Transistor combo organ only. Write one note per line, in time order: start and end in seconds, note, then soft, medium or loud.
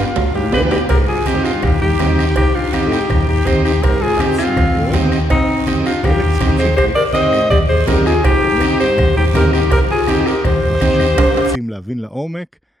0.52 0.78 B3 medium
0.52 0.79 D4 medium
0.52 0.79 G4 medium
1.26 1.52 C4 medium
1.26 1.52 D#4 medium
1.26 1.52 G4 medium
1.99 2.25 C4 medium
1.99 2.25 D#4 medium
1.99 2.26 G4 medium
2.73 2.99 C4 medium
2.73 2.99 D#4 medium
2.73 2.99 G4 medium
3.46 3.72 C4 medium
3.46 3.72 D#4 medium
3.46 3.73 G4 medium
4.20 4.46 C4 medium
4.20 4.46 D#4 medium
4.20 4.46 G4 medium
4.93 5.19 C4 medium
4.93 5.20 D#4 medium
4.93 5.20 G4 medium
5.67 5.93 C4 medium
5.67 5.93 D#4 medium
5.67 5.93 G4 medium
6.40 6.66 C4 medium
6.40 6.67 D#4 medium
6.40 6.67 G4 medium
7.14 7.40 C4 medium
7.14 7.40 D#4 medium
7.14 7.40 G4 medium
7.88 8.13 C4 medium
7.88 8.13 D#4 medium
7.88 8.14 G4 medium
8.61 8.87 C4 medium
8.61 8.87 D#4 medium
8.61 8.87 G4 medium
9.35 9.60 C4 medium
9.35 9.61 D#4 medium
9.35 9.61 G4 medium
10.08 10.34 C4 medium
10.08 10.34 D#4 medium
10.08 10.34 G4 medium
10.81 11.07 C4 medium
10.81 11.07 D#4 medium
10.81 11.07 G4 medium